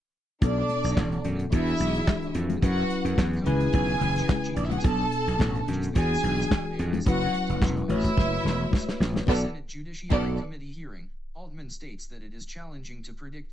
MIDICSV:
0, 0, Header, 1, 5, 480
1, 0, Start_track
1, 0, Tempo, 554017
1, 366, Time_signature, 4, 2, 24, 8
1, 10319, End_track
2, 0, Start_track
2, 0, Title_t, "Violin section"
2, 0, Program_c, 0, 48
2, 363, Note_on_c, 0, 74, 103
2, 364, Note_on_c, 0, 62, 87
2, 1066, Note_off_c, 0, 74, 0
2, 1067, Note_off_c, 0, 62, 0
2, 1324, Note_on_c, 0, 64, 94
2, 1324, Note_on_c, 0, 76, 96
2, 2025, Note_off_c, 0, 64, 0
2, 2025, Note_off_c, 0, 76, 0
2, 2275, Note_on_c, 0, 78, 97
2, 2276, Note_on_c, 0, 66, 89
2, 2745, Note_off_c, 0, 78, 0
2, 2746, Note_off_c, 0, 66, 0
2, 2990, Note_on_c, 0, 68, 89
2, 2992, Note_on_c, 0, 80, 106
2, 3889, Note_off_c, 0, 68, 0
2, 3890, Note_off_c, 0, 80, 0
2, 3951, Note_on_c, 0, 74, 56
2, 3953, Note_on_c, 0, 62, 53
2, 4017, Note_off_c, 0, 74, 0
2, 4018, Note_off_c, 0, 62, 0
2, 4018, Note_on_c, 0, 76, 70
2, 4023, Note_on_c, 0, 64, 59
2, 4074, Note_on_c, 0, 66, 71
2, 4076, Note_on_c, 0, 78, 76
2, 4082, Note_off_c, 0, 76, 0
2, 4084, Note_off_c, 0, 64, 0
2, 4132, Note_on_c, 0, 68, 81
2, 4134, Note_off_c, 0, 66, 0
2, 4135, Note_off_c, 0, 78, 0
2, 4135, Note_on_c, 0, 80, 87
2, 4189, Note_on_c, 0, 81, 109
2, 4191, Note_on_c, 0, 69, 95
2, 4192, Note_off_c, 0, 68, 0
2, 4194, Note_off_c, 0, 80, 0
2, 4898, Note_off_c, 0, 81, 0
2, 4899, Note_off_c, 0, 69, 0
2, 5158, Note_on_c, 0, 68, 96
2, 5161, Note_on_c, 0, 80, 107
2, 5864, Note_off_c, 0, 68, 0
2, 5866, Note_off_c, 0, 80, 0
2, 6120, Note_on_c, 0, 66, 92
2, 6121, Note_on_c, 0, 78, 109
2, 6591, Note_off_c, 0, 66, 0
2, 6591, Note_off_c, 0, 78, 0
2, 6839, Note_on_c, 0, 76, 98
2, 6840, Note_on_c, 0, 64, 93
2, 7783, Note_off_c, 0, 64, 0
2, 7783, Note_off_c, 0, 76, 0
2, 8045, Note_on_c, 0, 59, 95
2, 8045, Note_on_c, 0, 74, 95
2, 8051, Note_on_c, 0, 69, 83
2, 8183, Note_off_c, 0, 59, 0
2, 8184, Note_off_c, 0, 74, 0
2, 8186, Note_off_c, 0, 69, 0
2, 8763, Note_on_c, 0, 69, 81
2, 8764, Note_on_c, 0, 59, 78
2, 8764, Note_on_c, 0, 74, 101
2, 8987, Note_off_c, 0, 59, 0
2, 8987, Note_off_c, 0, 69, 0
2, 8987, Note_off_c, 0, 74, 0
2, 10319, End_track
3, 0, Start_track
3, 0, Title_t, "Tine electric piano"
3, 0, Program_c, 1, 4
3, 356, Note_on_c, 1, 47, 64
3, 366, Note_on_c, 1, 59, 61
3, 374, Note_on_c, 1, 62, 58
3, 384, Note_on_c, 1, 69, 74
3, 538, Control_c, 1, 64, 127
3, 1297, Note_off_c, 1, 47, 0
3, 1302, Note_off_c, 1, 59, 0
3, 1306, Note_off_c, 1, 62, 0
3, 1308, Note_on_c, 1, 52, 63
3, 1311, Note_off_c, 1, 69, 0
3, 1317, Note_on_c, 1, 62, 63
3, 1325, Note_on_c, 1, 66, 55
3, 1333, Control_c, 1, 64, 0
3, 1336, Note_on_c, 1, 68, 69
3, 1496, Control_c, 1, 64, 127
3, 2251, Note_off_c, 1, 52, 0
3, 2256, Note_off_c, 1, 62, 0
3, 2260, Note_off_c, 1, 66, 0
3, 2266, Note_off_c, 1, 68, 0
3, 2267, Note_on_c, 1, 54, 72
3, 2274, Note_on_c, 1, 61, 66
3, 2277, Note_on_c, 1, 64, 64
3, 2280, Note_on_c, 1, 71, 73
3, 2289, Control_c, 1, 64, 0
3, 2464, Control_c, 1, 64, 127
3, 2977, Note_off_c, 1, 61, 0
3, 2978, Note_on_c, 1, 49, 75
3, 2987, Note_off_c, 1, 64, 0
3, 2988, Note_on_c, 1, 61, 62
3, 2991, Note_off_c, 1, 54, 0
3, 2992, Note_off_c, 1, 71, 0
3, 2997, Note_on_c, 1, 64, 67
3, 3003, Note_on_c, 1, 71, 86
3, 3007, Control_c, 1, 64, 0
3, 3147, Control_c, 1, 64, 127
3, 4162, Note_off_c, 1, 49, 0
3, 4167, Note_off_c, 1, 61, 0
3, 4172, Note_off_c, 1, 64, 0
3, 4175, Note_off_c, 1, 71, 0
3, 4182, Note_on_c, 1, 47, 69
3, 4193, Note_on_c, 1, 59, 59
3, 4201, Note_on_c, 1, 62, 62
3, 4207, Control_c, 1, 64, 0
3, 4209, Note_on_c, 1, 69, 78
3, 4366, Control_c, 1, 64, 127
3, 5130, Note_off_c, 1, 47, 0
3, 5136, Note_off_c, 1, 59, 0
3, 5140, Note_off_c, 1, 62, 0
3, 5144, Note_off_c, 1, 69, 0
3, 5151, Note_on_c, 1, 52, 64
3, 5162, Note_on_c, 1, 62, 60
3, 5166, Control_c, 1, 64, 0
3, 5172, Note_on_c, 1, 66, 59
3, 5179, Note_on_c, 1, 68, 70
3, 5329, Control_c, 1, 64, 127
3, 6096, Note_off_c, 1, 52, 0
3, 6102, Note_off_c, 1, 62, 0
3, 6107, Note_off_c, 1, 66, 0
3, 6111, Note_off_c, 1, 68, 0
3, 6121, Note_on_c, 1, 54, 70
3, 6126, Note_on_c, 1, 61, 63
3, 6128, Control_c, 1, 64, 0
3, 6129, Note_on_c, 1, 64, 69
3, 6134, Note_on_c, 1, 71, 71
3, 6259, Control_c, 1, 64, 127
3, 6829, Note_on_c, 1, 57, 64
3, 6833, Note_off_c, 1, 71, 0
3, 6837, Note_on_c, 1, 66, 64
3, 6841, Note_off_c, 1, 54, 0
3, 6844, Note_off_c, 1, 61, 0
3, 6844, Note_on_c, 1, 71, 63
3, 6845, Note_off_c, 1, 64, 0
3, 6853, Control_c, 1, 64, 0
3, 6854, Note_on_c, 1, 73, 77
3, 7000, Control_c, 1, 64, 127
3, 8013, Note_off_c, 1, 57, 0
3, 8017, Note_off_c, 1, 66, 0
3, 8021, Note_off_c, 1, 71, 0
3, 8026, Note_off_c, 1, 73, 0
3, 8041, Note_on_c, 1, 59, 71
3, 8041, Note_on_c, 1, 69, 69
3, 8042, Note_on_c, 1, 66, 70
3, 8043, Note_on_c, 1, 74, 86
3, 8053, Control_c, 1, 64, 0
3, 8181, Note_off_c, 1, 59, 0
3, 8181, Note_off_c, 1, 69, 0
3, 8182, Note_off_c, 1, 66, 0
3, 8182, Note_off_c, 1, 74, 0
3, 8764, Note_on_c, 1, 69, 74
3, 8765, Note_on_c, 1, 59, 73
3, 8769, Note_on_c, 1, 66, 76
3, 8769, Note_on_c, 1, 74, 82
3, 8987, Note_off_c, 1, 69, 0
3, 8988, Note_off_c, 1, 59, 0
3, 8990, Note_off_c, 1, 66, 0
3, 8990, Note_off_c, 1, 74, 0
3, 10319, End_track
4, 0, Start_track
4, 0, Title_t, "Slap bass"
4, 0, Program_c, 2, 36
4, 363, Note_on_c, 2, 35, 93
4, 533, Note_off_c, 2, 35, 0
4, 729, Note_on_c, 2, 35, 86
4, 809, Note_off_c, 2, 35, 0
4, 840, Note_on_c, 2, 33, 93
4, 1010, Note_off_c, 2, 33, 0
4, 1078, Note_on_c, 2, 42, 68
4, 1248, Note_off_c, 2, 42, 0
4, 1323, Note_on_c, 2, 40, 100
4, 1491, Note_off_c, 2, 40, 0
4, 1558, Note_on_c, 2, 35, 82
4, 1728, Note_off_c, 2, 35, 0
4, 2033, Note_on_c, 2, 41, 80
4, 2204, Note_off_c, 2, 41, 0
4, 2276, Note_on_c, 2, 42, 96
4, 2446, Note_off_c, 2, 42, 0
4, 2639, Note_on_c, 2, 42, 97
4, 2720, Note_off_c, 2, 42, 0
4, 2755, Note_on_c, 2, 40, 96
4, 2925, Note_off_c, 2, 40, 0
4, 3001, Note_on_c, 2, 37, 83
4, 3169, Note_off_c, 2, 37, 0
4, 3240, Note_on_c, 2, 35, 88
4, 3408, Note_off_c, 2, 35, 0
4, 3473, Note_on_c, 2, 30, 97
4, 3643, Note_off_c, 2, 30, 0
4, 3953, Note_on_c, 2, 34, 69
4, 4124, Note_off_c, 2, 34, 0
4, 4197, Note_on_c, 2, 35, 108
4, 4366, Note_off_c, 2, 35, 0
4, 4570, Note_on_c, 2, 35, 88
4, 4647, Note_off_c, 2, 35, 0
4, 4677, Note_on_c, 2, 33, 84
4, 4847, Note_off_c, 2, 33, 0
4, 4923, Note_on_c, 2, 42, 70
4, 5090, Note_off_c, 2, 42, 0
4, 5164, Note_on_c, 2, 40, 95
4, 5332, Note_off_c, 2, 40, 0
4, 5401, Note_on_c, 2, 35, 86
4, 5570, Note_off_c, 2, 35, 0
4, 5884, Note_on_c, 2, 41, 78
4, 6052, Note_off_c, 2, 41, 0
4, 6122, Note_on_c, 2, 30, 96
4, 6291, Note_off_c, 2, 30, 0
4, 6493, Note_on_c, 2, 30, 91
4, 6571, Note_off_c, 2, 30, 0
4, 6600, Note_on_c, 2, 28, 96
4, 6770, Note_off_c, 2, 28, 0
4, 6839, Note_on_c, 2, 33, 88
4, 7010, Note_off_c, 2, 33, 0
4, 7083, Note_on_c, 2, 30, 84
4, 7252, Note_off_c, 2, 30, 0
4, 7319, Note_on_c, 2, 28, 79
4, 7490, Note_off_c, 2, 28, 0
4, 7798, Note_on_c, 2, 34, 92
4, 7970, Note_off_c, 2, 34, 0
4, 8042, Note_on_c, 2, 35, 90
4, 8182, Note_off_c, 2, 35, 0
4, 8765, Note_on_c, 2, 35, 94
4, 8988, Note_off_c, 2, 35, 0
4, 10319, End_track
5, 0, Start_track
5, 0, Title_t, "Drums"
5, 362, Note_on_c, 9, 42, 77
5, 363, Note_on_c, 9, 62, 54
5, 364, Note_on_c, 9, 36, 109
5, 448, Note_off_c, 9, 42, 0
5, 449, Note_off_c, 9, 62, 0
5, 450, Note_off_c, 9, 36, 0
5, 601, Note_on_c, 9, 42, 51
5, 602, Note_on_c, 9, 62, 36
5, 687, Note_off_c, 9, 42, 0
5, 688, Note_off_c, 9, 62, 0
5, 731, Note_on_c, 9, 42, 49
5, 818, Note_off_c, 9, 42, 0
5, 840, Note_on_c, 9, 36, 95
5, 845, Note_on_c, 9, 38, 115
5, 846, Note_on_c, 9, 63, 72
5, 849, Note_on_c, 9, 39, 89
5, 926, Note_off_c, 9, 36, 0
5, 932, Note_off_c, 9, 38, 0
5, 933, Note_off_c, 9, 63, 0
5, 936, Note_off_c, 9, 39, 0
5, 970, Note_on_c, 9, 42, 33
5, 1057, Note_off_c, 9, 42, 0
5, 1078, Note_on_c, 9, 42, 64
5, 1087, Note_on_c, 9, 64, 60
5, 1165, Note_off_c, 9, 42, 0
5, 1174, Note_off_c, 9, 64, 0
5, 1206, Note_on_c, 9, 42, 45
5, 1293, Note_off_c, 9, 42, 0
5, 1316, Note_on_c, 9, 42, 81
5, 1322, Note_on_c, 9, 36, 112
5, 1326, Note_on_c, 9, 62, 64
5, 1403, Note_off_c, 9, 42, 0
5, 1409, Note_off_c, 9, 36, 0
5, 1413, Note_off_c, 9, 62, 0
5, 1447, Note_on_c, 9, 42, 37
5, 1534, Note_off_c, 9, 42, 0
5, 1561, Note_on_c, 9, 42, 60
5, 1566, Note_on_c, 9, 62, 50
5, 1647, Note_off_c, 9, 42, 0
5, 1653, Note_off_c, 9, 62, 0
5, 1684, Note_on_c, 9, 42, 46
5, 1770, Note_off_c, 9, 42, 0
5, 1798, Note_on_c, 9, 36, 106
5, 1799, Note_on_c, 9, 38, 100
5, 1803, Note_on_c, 9, 39, 80
5, 1806, Note_on_c, 9, 63, 77
5, 1884, Note_off_c, 9, 36, 0
5, 1886, Note_off_c, 9, 38, 0
5, 1890, Note_off_c, 9, 39, 0
5, 1892, Note_off_c, 9, 63, 0
5, 1928, Note_on_c, 9, 42, 30
5, 2015, Note_off_c, 9, 42, 0
5, 2031, Note_on_c, 9, 42, 65
5, 2118, Note_off_c, 9, 42, 0
5, 2163, Note_on_c, 9, 42, 42
5, 2164, Note_on_c, 9, 63, 83
5, 2250, Note_off_c, 9, 42, 0
5, 2250, Note_off_c, 9, 63, 0
5, 2274, Note_on_c, 9, 36, 106
5, 2275, Note_on_c, 9, 42, 82
5, 2276, Note_on_c, 9, 62, 50
5, 2361, Note_off_c, 9, 36, 0
5, 2362, Note_off_c, 9, 42, 0
5, 2363, Note_off_c, 9, 62, 0
5, 2401, Note_on_c, 9, 42, 30
5, 2488, Note_off_c, 9, 42, 0
5, 2515, Note_on_c, 9, 42, 52
5, 2602, Note_off_c, 9, 42, 0
5, 2647, Note_on_c, 9, 42, 51
5, 2734, Note_off_c, 9, 42, 0
5, 2754, Note_on_c, 9, 36, 103
5, 2754, Note_on_c, 9, 63, 70
5, 2762, Note_on_c, 9, 38, 107
5, 2766, Note_on_c, 9, 39, 87
5, 2841, Note_off_c, 9, 36, 0
5, 2841, Note_off_c, 9, 63, 0
5, 2849, Note_off_c, 9, 38, 0
5, 2853, Note_off_c, 9, 39, 0
5, 2886, Note_on_c, 9, 42, 33
5, 2973, Note_off_c, 9, 42, 0
5, 2995, Note_on_c, 9, 42, 67
5, 2998, Note_on_c, 9, 64, 59
5, 3082, Note_off_c, 9, 42, 0
5, 3085, Note_off_c, 9, 64, 0
5, 3121, Note_on_c, 9, 42, 44
5, 3208, Note_off_c, 9, 42, 0
5, 3230, Note_on_c, 9, 42, 81
5, 3238, Note_on_c, 9, 36, 102
5, 3246, Note_on_c, 9, 62, 64
5, 3317, Note_off_c, 9, 42, 0
5, 3324, Note_off_c, 9, 36, 0
5, 3332, Note_off_c, 9, 62, 0
5, 3360, Note_on_c, 9, 42, 37
5, 3447, Note_off_c, 9, 42, 0
5, 3476, Note_on_c, 9, 42, 63
5, 3479, Note_on_c, 9, 62, 54
5, 3479, Note_on_c, 9, 64, 75
5, 3562, Note_off_c, 9, 42, 0
5, 3566, Note_off_c, 9, 62, 0
5, 3566, Note_off_c, 9, 64, 0
5, 3602, Note_on_c, 9, 42, 47
5, 3689, Note_off_c, 9, 42, 0
5, 3718, Note_on_c, 9, 36, 97
5, 3718, Note_on_c, 9, 63, 84
5, 3719, Note_on_c, 9, 38, 101
5, 3723, Note_on_c, 9, 39, 85
5, 3804, Note_off_c, 9, 36, 0
5, 3805, Note_off_c, 9, 63, 0
5, 3806, Note_off_c, 9, 38, 0
5, 3810, Note_off_c, 9, 39, 0
5, 3954, Note_on_c, 9, 42, 69
5, 4041, Note_off_c, 9, 42, 0
5, 4081, Note_on_c, 9, 63, 86
5, 4084, Note_on_c, 9, 42, 51
5, 4168, Note_off_c, 9, 63, 0
5, 4171, Note_off_c, 9, 42, 0
5, 4194, Note_on_c, 9, 42, 81
5, 4195, Note_on_c, 9, 62, 54
5, 4197, Note_on_c, 9, 36, 123
5, 4281, Note_off_c, 9, 42, 0
5, 4281, Note_off_c, 9, 62, 0
5, 4284, Note_off_c, 9, 36, 0
5, 4438, Note_on_c, 9, 42, 56
5, 4524, Note_off_c, 9, 42, 0
5, 4575, Note_on_c, 9, 42, 46
5, 4662, Note_off_c, 9, 42, 0
5, 4673, Note_on_c, 9, 63, 73
5, 4679, Note_on_c, 9, 36, 96
5, 4689, Note_on_c, 9, 38, 122
5, 4693, Note_on_c, 9, 39, 91
5, 4759, Note_off_c, 9, 63, 0
5, 4765, Note_off_c, 9, 36, 0
5, 4775, Note_off_c, 9, 38, 0
5, 4779, Note_off_c, 9, 39, 0
5, 4807, Note_on_c, 9, 42, 35
5, 4894, Note_off_c, 9, 42, 0
5, 4921, Note_on_c, 9, 42, 65
5, 4924, Note_on_c, 9, 64, 55
5, 5007, Note_off_c, 9, 42, 0
5, 5011, Note_off_c, 9, 64, 0
5, 5050, Note_on_c, 9, 42, 41
5, 5137, Note_off_c, 9, 42, 0
5, 5158, Note_on_c, 9, 42, 87
5, 5164, Note_on_c, 9, 36, 107
5, 5165, Note_on_c, 9, 62, 59
5, 5244, Note_off_c, 9, 42, 0
5, 5250, Note_off_c, 9, 36, 0
5, 5252, Note_off_c, 9, 62, 0
5, 5397, Note_on_c, 9, 62, 51
5, 5404, Note_on_c, 9, 42, 64
5, 5483, Note_off_c, 9, 62, 0
5, 5491, Note_off_c, 9, 42, 0
5, 5531, Note_on_c, 9, 42, 42
5, 5618, Note_off_c, 9, 42, 0
5, 5634, Note_on_c, 9, 63, 75
5, 5643, Note_on_c, 9, 36, 102
5, 5646, Note_on_c, 9, 38, 106
5, 5650, Note_on_c, 9, 39, 86
5, 5721, Note_off_c, 9, 63, 0
5, 5730, Note_off_c, 9, 36, 0
5, 5732, Note_off_c, 9, 38, 0
5, 5736, Note_off_c, 9, 39, 0
5, 5882, Note_on_c, 9, 42, 70
5, 5969, Note_off_c, 9, 42, 0
5, 6006, Note_on_c, 9, 63, 90
5, 6012, Note_on_c, 9, 42, 46
5, 6092, Note_off_c, 9, 63, 0
5, 6098, Note_off_c, 9, 42, 0
5, 6116, Note_on_c, 9, 62, 55
5, 6121, Note_on_c, 9, 36, 107
5, 6121, Note_on_c, 9, 42, 78
5, 6203, Note_off_c, 9, 62, 0
5, 6208, Note_off_c, 9, 36, 0
5, 6208, Note_off_c, 9, 42, 0
5, 6359, Note_on_c, 9, 42, 50
5, 6364, Note_on_c, 9, 62, 36
5, 6445, Note_off_c, 9, 42, 0
5, 6451, Note_off_c, 9, 62, 0
5, 6494, Note_on_c, 9, 42, 48
5, 6581, Note_off_c, 9, 42, 0
5, 6599, Note_on_c, 9, 36, 97
5, 6599, Note_on_c, 9, 63, 70
5, 6607, Note_on_c, 9, 38, 97
5, 6611, Note_on_c, 9, 39, 89
5, 6685, Note_off_c, 9, 63, 0
5, 6686, Note_off_c, 9, 36, 0
5, 6694, Note_off_c, 9, 38, 0
5, 6698, Note_off_c, 9, 39, 0
5, 6733, Note_on_c, 9, 42, 28
5, 6820, Note_off_c, 9, 42, 0
5, 6834, Note_on_c, 9, 64, 52
5, 6841, Note_on_c, 9, 42, 66
5, 6921, Note_off_c, 9, 64, 0
5, 6927, Note_off_c, 9, 42, 0
5, 6969, Note_on_c, 9, 36, 75
5, 6969, Note_on_c, 9, 42, 45
5, 7056, Note_off_c, 9, 36, 0
5, 7056, Note_off_c, 9, 42, 0
5, 7079, Note_on_c, 9, 62, 60
5, 7084, Note_on_c, 9, 36, 116
5, 7095, Note_on_c, 9, 38, 52
5, 7166, Note_off_c, 9, 62, 0
5, 7170, Note_off_c, 9, 36, 0
5, 7182, Note_off_c, 9, 38, 0
5, 7309, Note_on_c, 9, 62, 52
5, 7309, Note_on_c, 9, 64, 69
5, 7336, Note_on_c, 9, 38, 69
5, 7396, Note_off_c, 9, 62, 0
5, 7396, Note_off_c, 9, 64, 0
5, 7423, Note_off_c, 9, 38, 0
5, 7550, Note_on_c, 9, 63, 78
5, 7564, Note_on_c, 9, 36, 109
5, 7574, Note_on_c, 9, 38, 74
5, 7637, Note_off_c, 9, 63, 0
5, 7650, Note_off_c, 9, 36, 0
5, 7660, Note_off_c, 9, 38, 0
5, 7699, Note_on_c, 9, 38, 77
5, 7786, Note_off_c, 9, 38, 0
5, 7810, Note_on_c, 9, 38, 97
5, 7897, Note_off_c, 9, 38, 0
5, 7918, Note_on_c, 9, 63, 80
5, 7938, Note_on_c, 9, 38, 84
5, 8004, Note_off_c, 9, 63, 0
5, 8025, Note_off_c, 9, 38, 0
5, 8030, Note_on_c, 9, 62, 69
5, 8041, Note_on_c, 9, 36, 112
5, 8051, Note_on_c, 9, 38, 87
5, 8117, Note_off_c, 9, 62, 0
5, 8128, Note_off_c, 9, 36, 0
5, 8138, Note_off_c, 9, 38, 0
5, 8754, Note_on_c, 9, 62, 73
5, 8762, Note_on_c, 9, 49, 79
5, 8763, Note_on_c, 9, 36, 103
5, 8840, Note_off_c, 9, 62, 0
5, 8849, Note_off_c, 9, 49, 0
5, 8850, Note_off_c, 9, 36, 0
5, 10319, End_track
0, 0, End_of_file